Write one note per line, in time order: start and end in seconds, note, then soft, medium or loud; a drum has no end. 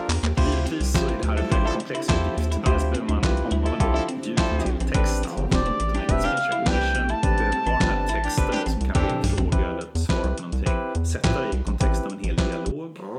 0.00 0.21 F3 loud
0.00 4.91 F3 medium
0.00 0.34 A#3 medium
0.00 0.21 D4 loud
0.00 4.91 G4 medium
0.00 0.21 A#4 loud
0.09 0.19 E2 medium
0.09 clap medium
0.09 open hi-hat medium
0.23 0.33 D#2 medium
0.23 0.32 A#3 medium
0.23 clap medium
0.23 closed hi-hat medium
0.37 0.67 D2 loud
0.37 4.91 D3 medium
0.37 9.48 C4 medium
0.37 0.46 D4 medium
0.37 0.64 E4 medium
0.37 4.91 E4 medium
0.37 0.64 F4 medium
0.37 0.64 G4 medium
0.37 0.65 C5 loud
0.37 kick loud
0.37 crash medium
0.51 muted clean electric guitar stroke soft
0.51 closed hi-hat soft
0.66 0.75 C4 medium
0.66 closed hi-hat medium
0.80 0.96 C2 medium
0.80 closed hi-hat medium
0.94 1.14 A1 medium
0.94 1.21 E4 medium
0.94 1.21 F4 medium
0.94 1.22 G4 medium
0.94 1.22 C5 loud
0.94 kick loud
0.94 snare medium
0.94 clap medium
0.94 closed hi-hat medium
1.08 1.17 C4 medium
1.08 closed hi-hat soft
1.23 1.43 D2 medium
1.23 muted clean electric guitar stroke soft
1.23 closed hi-hat medium
1.36 1.49 F3 medium
1.36 1.46 D4 medium
1.36 1.49 E4 medium
1.36 1.49 A4 medium
1.36 closed hi-hat medium
1.51 1.71 A1 loud
1.51 1.78 E4 loud
1.51 1.78 F4 medium
1.51 1.79 G4 medium
1.51 1.79 C5 loud
1.51 kick loud
1.51 closed hi-hat medium
1.65 1.75 F3 loud
1.65 1.75 D4 medium
1.65 1.75 E4 loud
1.65 1.75 A4 loud
1.80 muted clean electric guitar stroke soft
1.80 closed hi-hat medium
1.95 2.04 E4 medium
1.95 closed hi-hat medium
2.08 2.29 E2 medium
2.08 2.49 F3 loud
2.08 2.18 D4 medium
2.08 2.49 E4 loud
2.08 2.35 E4 loud
2.08 2.35 F4 medium
2.08 2.36 G4 medium
2.08 2.49 A4 loud
2.08 2.36 C5 loud
2.08 kick loud
2.08 snare loud
2.08 clap loud
2.08 closed hi-hat medium
2.37 2.57 D#2 medium
2.37 muted clean electric guitar stroke soft
2.37 closed hi-hat medium
2.52 2.60 E4 medium
2.52 closed hi-hat medium
2.65 2.95 D2 loud
2.65 2.93 E4 medium
2.65 2.93 F4 medium
2.65 2.93 G4 medium
2.65 2.93 C5 loud
2.65 kick loud
2.65 closed hi-hat medium
2.80 muted clean electric guitar stroke soft
2.80 closed hi-hat soft
2.94 3.03 C4 medium
2.94 closed hi-hat medium
3.09 3.19 D2 medium
3.09 3.18 D4 medium
3.09 closed hi-hat medium
3.22 3.42 C2 medium
3.22 3.50 E4 medium
3.22 3.50 F4 medium
3.22 3.50 G4 medium
3.22 3.50 B4 medium
3.22 kick loud
3.22 snare medium
3.22 clap medium
3.22 closed hi-hat medium
3.37 closed hi-hat soft
3.51 3.71 D2 medium
3.51 3.61 E4 medium
3.51 closed hi-hat medium
3.65 3.78 F3 medium
3.65 3.78 E4 medium
3.65 3.78 A4 medium
3.65 closed hi-hat medium
3.80 4.00 C2 loud
3.80 4.07 E4 loud
3.80 4.07 F4 medium
3.80 4.07 G4 medium
3.80 4.07 A4 loud
3.80 muted clean electric guitar stroke soft
3.80 kick loud
3.80 closed hi-hat medium
3.94 4.04 F3 loud
3.94 4.03 D4 medium
3.94 4.04 E4 loud
3.94 4.04 A4 loud
4.08 4.17 C4 medium
4.08 closed hi-hat medium
4.23 closed hi-hat medium
4.37 4.79 F3 loud
4.37 4.46 D4 medium
4.37 4.64 E4 loud
4.37 4.79 E4 loud
4.37 4.64 F4 medium
4.37 4.64 G4 medium
4.37 4.79 A4 loud
4.37 4.64 C5 loud
4.37 kick loud
4.37 snare loud
4.37 clap medium
4.37 closed hi-hat medium
4.51 4.61 D2 loud
4.51 muted clean electric guitar stroke soft
4.66 4.76 B1 medium
4.66 closed hi-hat medium
4.80 4.90 A#1 medium
4.80 4.90 C4 medium
4.80 closed hi-hat medium
4.94 5.24 A1 loud
4.94 9.48 A3 medium
4.94 5.04 A3 medium
4.94 5.21 C4 medium
4.94 5.21 D4 medium
4.94 9.48 G4 medium
4.94 5.22 G4 medium
4.94 5.22 B4 loud
4.94 kick loud
4.94 closed hi-hat loud
5.09 muted clean electric guitar stroke soft
5.09 closed hi-hat soft
5.23 5.32 C4 medium
5.23 closed hi-hat medium
5.37 5.47 G1 medium
5.37 closed hi-hat medium
5.51 5.71 E1 loud
5.51 5.78 C4 medium
5.51 5.79 D4 medium
5.51 5.79 G4 medium
5.51 5.79 C5 medium
5.51 6.12 D5 loud
5.51 kick loud
5.51 snare medium
5.51 clap medium
5.51 closed hi-hat medium
5.66 5.75 C4 medium
5.66 closed hi-hat soft
5.80 6.00 A1 medium
5.80 muted clean electric guitar stroke soft
5.80 closed hi-hat medium
5.94 6.07 E3 medium
5.94 6.04 D4 medium
5.94 6.07 D4 medium
5.94 6.07 G4 medium
5.94 closed hi-hat soft
6.08 6.28 E1 medium
6.08 6.35 C4 medium
6.08 6.36 D4 medium
6.08 6.36 G4 medium
6.08 6.36 B4 medium
6.08 6.26 E5 loud
6.08 kick loud
6.08 closed hi-hat medium
6.24 6.33 E3 medium
6.24 6.33 D4 medium
6.24 6.33 D4 loud
6.24 6.33 G4 loud
6.24 6.69 F5 loud
6.37 muted clean electric guitar stroke soft
6.37 closed hi-hat medium
6.52 6.61 E4 medium
6.52 closed hi-hat medium
6.66 6.96 C2 medium
6.66 7.08 E3 loud
6.66 6.93 C4 medium
6.66 6.93 D4 medium
6.66 6.75 D4 medium
6.66 7.08 D4 loud
6.66 6.93 G4 medium
6.66 7.08 G4 loud
6.66 6.93 B4 medium
6.66 7.09 G5 loud
6.66 kick loud
6.66 snare loud
6.66 clap loud
6.66 closed hi-hat medium
6.95 7.14 A#1 medium
6.95 muted clean electric guitar stroke soft
6.95 closed hi-hat medium
7.09 7.18 E4 medium
7.09 9.20 A5 loud
7.09 closed hi-hat medium
7.23 7.53 A1 loud
7.23 7.50 C4 medium
7.23 7.50 D4 medium
7.23 7.50 G4 medium
7.23 7.50 B4 medium
7.23 kick loud
7.23 closed hi-hat medium
7.38 muted clean electric guitar stroke soft
7.38 closed hi-hat soft
7.52 7.61 C4 medium
7.52 closed hi-hat medium
7.66 7.76 A1 medium
7.66 7.75 D4 medium
7.66 closed hi-hat medium
7.80 8.11 G1 loud
7.80 8.07 C4 medium
7.80 8.07 D4 medium
7.80 8.07 G4 medium
7.80 8.07 B4 medium
7.80 kick loud
7.80 snare loud
7.80 clap medium
7.80 closed hi-hat medium
8.09 8.29 A1 medium
8.09 8.18 E4 medium
8.09 closed hi-hat medium
8.23 8.35 E3 medium
8.23 8.36 D4 medium
8.23 8.36 G4 medium
8.23 closed hi-hat medium
8.37 8.47 G1 loud
8.37 8.64 C4 loud
8.37 8.64 D4 medium
8.37 8.65 G4 medium
8.37 8.65 B4 loud
8.37 muted clean electric guitar stroke soft
8.37 kick loud
8.37 closed hi-hat medium
8.52 8.61 E3 medium
8.52 8.61 D4 medium
8.52 8.61 G4 loud
8.52 closed hi-hat soft
8.66 8.76 A1 loud
8.66 8.75 C4 medium
8.66 closed hi-hat medium
8.81 8.90 C2 medium
8.81 closed hi-hat medium
8.95 9.05 E2 medium
8.95 9.36 E3 medium
8.95 9.21 C4 loud
8.95 9.36 D4 medium
8.95 9.21 D4 medium
8.95 9.04 D4 medium
8.95 9.36 G4 loud
8.95 9.22 G4 medium
8.95 9.22 A4 loud
8.95 kick loud
8.95 closed hi-hat medium
8.95 high tom medium
9.09 muted clean electric guitar stroke soft
9.09 closed hi-hat soft
9.09 mid tom medium
9.23 9.33 B1 medium
9.23 mid tom medium
9.23 open hi-hat medium
9.38 9.48 A#1 medium
9.38 9.46 C4 medium
9.38 closed hi-hat medium
9.38 floor tom medium
9.52 9.62 A1 loud
9.52 9.79 C4 medium
9.52 9.79 E4 medium
9.52 9.79 G4 medium
9.52 9.79 B4 medium
9.52 kick loud
9.52 closed hi-hat medium
9.81 closed hi-hat medium
9.95 10.05 E2 medium
9.95 closed hi-hat medium
10.09 10.36 C4 medium
10.09 10.36 E4 medium
10.09 10.36 G4 medium
10.09 10.36 B4 medium
10.09 kick loud
10.09 snare medium
10.09 clap medium
10.09 closed hi-hat medium
10.24 10.33 C2 medium
10.24 closed hi-hat soft
10.38 closed hi-hat medium
10.52 10.62 C2 medium
10.52 closed hi-hat medium
10.66 10.93 C4 loud
10.66 10.93 E4 medium
10.66 10.93 G4 medium
10.66 10.93 B4 loud
10.66 kick loud
10.66 closed hi-hat medium
10.95 11.15 E2 medium
10.95 closed hi-hat medium
11.10 closed hi-hat medium
11.24 11.33 A2 loud
11.24 11.50 C4 loud
11.24 11.50 E4 medium
11.24 11.50 G4 medium
11.24 11.51 B4 loud
11.24 kick loud
11.24 snare loud
11.24 clap medium
11.24 closed hi-hat medium
11.52 11.62 C2 medium
11.52 closed hi-hat medium
11.67 11.76 A#1 medium
11.67 closed hi-hat medium
11.80 12.00 A1 loud
11.80 12.07 C4 medium
11.80 12.07 E4 medium
11.80 12.07 G4 medium
11.80 12.07 B4 medium
11.80 kick loud
11.80 closed hi-hat loud
12.10 closed hi-hat medium
12.24 12.33 A1 medium
12.24 closed hi-hat medium
12.37 12.64 C4 medium
12.37 12.64 E4 medium
12.37 12.65 G4 medium
12.37 12.65 B4 medium
12.37 kick loud
12.37 snare medium
12.37 clap medium
12.37 closed hi-hat medium
12.52 closed hi-hat soft
12.66 12.72 A1 medium
12.66 closed hi-hat medium